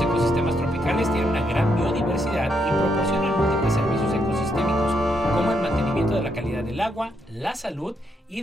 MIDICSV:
0, 0, Header, 1, 4, 480
1, 0, Start_track
1, 0, Key_signature, -1, "minor"
1, 0, Tempo, 464037
1, 881, Time_signature, 4, 2, 24, 8
1, 8703, End_track
2, 0, Start_track
2, 0, Title_t, "Bandoneon"
2, 0, Program_c, 0, 23
2, 0, Note_on_c, 0, 65, 60
2, 0, Note_on_c, 0, 70, 63
2, 96, Note_on_c, 0, 73, 71
2, 138, Note_off_c, 0, 73, 0
2, 192, Note_on_c, 0, 74, 75
2, 293, Note_off_c, 0, 74, 0
2, 423, Note_off_c, 0, 70, 0
2, 438, Note_on_c, 0, 70, 68
2, 644, Note_off_c, 0, 70, 0
2, 684, Note_on_c, 0, 70, 68
2, 728, Note_off_c, 0, 70, 0
2, 800, Note_on_c, 0, 69, 65
2, 859, Note_off_c, 0, 65, 0
2, 899, Note_on_c, 0, 64, 50
2, 901, Note_on_c, 0, 65, 48
2, 902, Note_off_c, 0, 69, 0
2, 918, Note_on_c, 0, 69, 64
2, 1344, Note_off_c, 0, 69, 0
2, 1801, Note_off_c, 0, 64, 0
2, 1802, Note_off_c, 0, 65, 0
2, 2338, Note_on_c, 0, 77, 85
2, 2439, Note_off_c, 0, 77, 0
2, 2579, Note_on_c, 0, 74, 68
2, 2580, Note_on_c, 0, 79, 92
2, 2581, Note_on_c, 0, 70, 69
2, 3039, Note_off_c, 0, 74, 0
2, 3052, Note_off_c, 0, 70, 0
2, 3054, Note_on_c, 0, 74, 87
2, 3055, Note_off_c, 0, 79, 0
2, 3067, Note_on_c, 0, 70, 67
2, 3071, Note_on_c, 0, 67, 70
2, 3529, Note_on_c, 0, 77, 91
2, 3532, Note_off_c, 0, 74, 0
2, 3722, Note_off_c, 0, 70, 0
2, 3724, Note_off_c, 0, 67, 0
2, 3748, Note_on_c, 0, 76, 93
2, 3749, Note_on_c, 0, 67, 68
2, 3754, Note_on_c, 0, 73, 66
2, 3762, Note_off_c, 0, 77, 0
2, 3800, Note_off_c, 0, 76, 0
2, 3860, Note_on_c, 0, 74, 75
2, 3973, Note_off_c, 0, 73, 0
2, 3985, Note_off_c, 0, 74, 0
2, 3989, Note_on_c, 0, 73, 82
2, 4095, Note_off_c, 0, 73, 0
2, 4232, Note_on_c, 0, 69, 70
2, 4338, Note_off_c, 0, 69, 0
2, 4476, Note_on_c, 0, 73, 78
2, 4580, Note_off_c, 0, 73, 0
2, 4664, Note_off_c, 0, 67, 0
2, 4711, Note_on_c, 0, 69, 60
2, 4712, Note_on_c, 0, 65, 62
2, 4722, Note_on_c, 0, 74, 87
2, 6118, Note_off_c, 0, 69, 0
2, 6119, Note_off_c, 0, 65, 0
2, 6124, Note_off_c, 0, 74, 0
2, 8703, End_track
3, 0, Start_track
3, 0, Title_t, "Grand piano"
3, 0, Program_c, 1, 0
3, 0, Note_on_c, 1, 34, 82
3, 0, Note_on_c, 1, 46, 81
3, 0, Note_on_c, 1, 50, 69
3, 0, Note_on_c, 1, 53, 64
3, 0, Note_on_c, 1, 58, 63
3, 0, Note_on_c, 1, 65, 75
3, 125, Note_off_c, 1, 50, 0
3, 126, Note_off_c, 1, 46, 0
3, 126, Note_off_c, 1, 53, 0
3, 128, Note_off_c, 1, 34, 0
3, 129, Note_off_c, 1, 58, 0
3, 129, Note_off_c, 1, 65, 0
3, 143, Note_on_c, 1, 50, 64
3, 156, Note_on_c, 1, 53, 61
3, 164, Note_on_c, 1, 29, 70
3, 165, Note_on_c, 1, 41, 73
3, 171, Note_on_c, 1, 58, 54
3, 179, Note_on_c, 1, 65, 69
3, 835, Note_off_c, 1, 50, 0
3, 842, Note_off_c, 1, 53, 0
3, 846, Note_off_c, 1, 29, 0
3, 846, Note_off_c, 1, 41, 0
3, 849, Note_off_c, 1, 58, 0
3, 853, Note_off_c, 1, 65, 0
3, 860, Note_on_c, 1, 50, 76
3, 866, Note_on_c, 1, 53, 59
3, 878, Note_on_c, 1, 38, 73
3, 885, Note_on_c, 1, 57, 60
3, 904, Note_on_c, 1, 76, 63
3, 1553, Note_off_c, 1, 53, 0
3, 1558, Note_off_c, 1, 38, 0
3, 1560, Note_off_c, 1, 50, 0
3, 1562, Note_off_c, 1, 57, 0
3, 1571, Note_off_c, 1, 76, 0
3, 1599, Note_on_c, 1, 33, 86
3, 1600, Note_on_c, 1, 50, 69
3, 1600, Note_on_c, 1, 53, 62
3, 1601, Note_on_c, 1, 57, 66
3, 1604, Note_on_c, 1, 45, 82
3, 1606, Note_on_c, 1, 64, 82
3, 1797, Note_off_c, 1, 33, 0
3, 1797, Note_off_c, 1, 50, 0
3, 1797, Note_off_c, 1, 53, 0
3, 1798, Note_off_c, 1, 57, 0
3, 1800, Note_off_c, 1, 45, 0
3, 1801, Note_off_c, 1, 64, 0
3, 1841, Note_on_c, 1, 50, 82
3, 1847, Note_on_c, 1, 38, 79
3, 1847, Note_on_c, 1, 53, 60
3, 1849, Note_on_c, 1, 58, 60
3, 1850, Note_on_c, 1, 65, 78
3, 2039, Note_off_c, 1, 50, 0
3, 2040, Note_off_c, 1, 38, 0
3, 2040, Note_off_c, 1, 53, 0
3, 2041, Note_off_c, 1, 58, 0
3, 2042, Note_off_c, 1, 65, 0
3, 2058, Note_on_c, 1, 50, 62
3, 2070, Note_on_c, 1, 53, 60
3, 2073, Note_off_c, 1, 50, 0
3, 2077, Note_on_c, 1, 38, 68
3, 2079, Note_on_c, 1, 50, 74
3, 2083, Note_on_c, 1, 58, 60
3, 2094, Note_on_c, 1, 65, 68
3, 2751, Note_off_c, 1, 53, 0
3, 2754, Note_off_c, 1, 38, 0
3, 2755, Note_off_c, 1, 50, 0
3, 2757, Note_off_c, 1, 58, 0
3, 2763, Note_off_c, 1, 65, 0
3, 2785, Note_on_c, 1, 50, 66
3, 2803, Note_on_c, 1, 43, 76
3, 2803, Note_on_c, 1, 55, 57
3, 2804, Note_on_c, 1, 31, 79
3, 2807, Note_on_c, 1, 58, 57
3, 2826, Note_on_c, 1, 67, 66
3, 3467, Note_off_c, 1, 50, 0
3, 3475, Note_off_c, 1, 43, 0
3, 3476, Note_off_c, 1, 31, 0
3, 3476, Note_off_c, 1, 55, 0
3, 3478, Note_off_c, 1, 58, 0
3, 3485, Note_off_c, 1, 67, 0
3, 3496, Note_on_c, 1, 50, 77
3, 3498, Note_on_c, 1, 38, 78
3, 3500, Note_on_c, 1, 58, 66
3, 3500, Note_on_c, 1, 67, 75
3, 3504, Note_on_c, 1, 55, 67
3, 3702, Note_off_c, 1, 38, 0
3, 3702, Note_off_c, 1, 50, 0
3, 3703, Note_off_c, 1, 58, 0
3, 3703, Note_off_c, 1, 67, 0
3, 3704, Note_off_c, 1, 55, 0
3, 3743, Note_on_c, 1, 55, 64
3, 3746, Note_on_c, 1, 33, 83
3, 3746, Note_on_c, 1, 49, 74
3, 3749, Note_on_c, 1, 57, 66
3, 3751, Note_on_c, 1, 64, 78
3, 3752, Note_on_c, 1, 45, 83
3, 3944, Note_off_c, 1, 55, 0
3, 3945, Note_off_c, 1, 49, 0
3, 3946, Note_off_c, 1, 33, 0
3, 3947, Note_off_c, 1, 57, 0
3, 3948, Note_off_c, 1, 45, 0
3, 3948, Note_off_c, 1, 64, 0
3, 3972, Note_on_c, 1, 49, 60
3, 3980, Note_on_c, 1, 55, 63
3, 3986, Note_on_c, 1, 40, 71
3, 3990, Note_on_c, 1, 28, 76
3, 3996, Note_on_c, 1, 57, 59
3, 4008, Note_on_c, 1, 64, 71
3, 4661, Note_off_c, 1, 49, 0
3, 4665, Note_off_c, 1, 55, 0
3, 4668, Note_off_c, 1, 40, 0
3, 4670, Note_off_c, 1, 28, 0
3, 4673, Note_off_c, 1, 57, 0
3, 4676, Note_on_c, 1, 50, 79
3, 4679, Note_off_c, 1, 64, 0
3, 4693, Note_on_c, 1, 53, 59
3, 4696, Note_on_c, 1, 38, 75
3, 4699, Note_on_c, 1, 57, 58
3, 4717, Note_on_c, 1, 65, 76
3, 5384, Note_off_c, 1, 53, 0
3, 5386, Note_off_c, 1, 38, 0
3, 5386, Note_off_c, 1, 50, 0
3, 5387, Note_off_c, 1, 57, 0
3, 5396, Note_off_c, 1, 65, 0
3, 5421, Note_on_c, 1, 53, 63
3, 5423, Note_on_c, 1, 45, 84
3, 5426, Note_on_c, 1, 33, 83
3, 5426, Note_on_c, 1, 50, 71
3, 5428, Note_on_c, 1, 57, 60
3, 5430, Note_on_c, 1, 65, 80
3, 5627, Note_off_c, 1, 53, 0
3, 5628, Note_off_c, 1, 45, 0
3, 5629, Note_off_c, 1, 33, 0
3, 5629, Note_off_c, 1, 50, 0
3, 5630, Note_off_c, 1, 57, 0
3, 5631, Note_off_c, 1, 65, 0
3, 5900, Note_on_c, 1, 50, 71
3, 5900, Note_on_c, 1, 53, 53
3, 5902, Note_on_c, 1, 57, 54
3, 5903, Note_on_c, 1, 38, 73
3, 5909, Note_on_c, 1, 65, 67
3, 6111, Note_off_c, 1, 53, 0
3, 6111, Note_off_c, 1, 57, 0
3, 6112, Note_off_c, 1, 38, 0
3, 6112, Note_off_c, 1, 50, 0
3, 6115, Note_off_c, 1, 65, 0
3, 6155, Note_on_c, 1, 33, 72
3, 6155, Note_on_c, 1, 49, 62
3, 6158, Note_on_c, 1, 55, 56
3, 6159, Note_on_c, 1, 45, 78
3, 6160, Note_on_c, 1, 57, 61
3, 6160, Note_on_c, 1, 64, 69
3, 6361, Note_off_c, 1, 33, 0
3, 6361, Note_off_c, 1, 49, 0
3, 6362, Note_off_c, 1, 55, 0
3, 6363, Note_off_c, 1, 45, 0
3, 6363, Note_off_c, 1, 57, 0
3, 6363, Note_off_c, 1, 64, 0
3, 6651, Note_on_c, 1, 57, 41
3, 6652, Note_on_c, 1, 38, 46
3, 6656, Note_on_c, 1, 62, 42
3, 6658, Note_on_c, 1, 65, 50
3, 6849, Note_off_c, 1, 57, 0
3, 6850, Note_off_c, 1, 38, 0
3, 6852, Note_off_c, 1, 62, 0
3, 6853, Note_off_c, 1, 65, 0
3, 8703, End_track
4, 0, Start_track
4, 0, Title_t, "Double bass"
4, 0, Program_c, 2, 43
4, 0, Note_on_c, 2, 34, 84
4, 129, Note_off_c, 2, 34, 0
4, 177, Note_on_c, 2, 29, 84
4, 852, Note_off_c, 2, 29, 0
4, 891, Note_on_c, 2, 38, 87
4, 1565, Note_off_c, 2, 38, 0
4, 1607, Note_on_c, 2, 33, 78
4, 1801, Note_off_c, 2, 33, 0
4, 1839, Note_on_c, 2, 38, 87
4, 2036, Note_off_c, 2, 38, 0
4, 2077, Note_on_c, 2, 38, 84
4, 2754, Note_off_c, 2, 38, 0
4, 2797, Note_on_c, 2, 31, 87
4, 3472, Note_off_c, 2, 31, 0
4, 3517, Note_on_c, 2, 38, 88
4, 3711, Note_off_c, 2, 38, 0
4, 3746, Note_on_c, 2, 33, 90
4, 3946, Note_off_c, 2, 33, 0
4, 3992, Note_on_c, 2, 28, 81
4, 4671, Note_off_c, 2, 28, 0
4, 4701, Note_on_c, 2, 38, 96
4, 5389, Note_off_c, 2, 38, 0
4, 5438, Note_on_c, 2, 33, 82
4, 5635, Note_off_c, 2, 33, 0
4, 5916, Note_on_c, 2, 38, 83
4, 6119, Note_off_c, 2, 38, 0
4, 6156, Note_on_c, 2, 33, 83
4, 6361, Note_off_c, 2, 33, 0
4, 6651, Note_on_c, 2, 38, 51
4, 6849, Note_off_c, 2, 38, 0
4, 8703, End_track
0, 0, End_of_file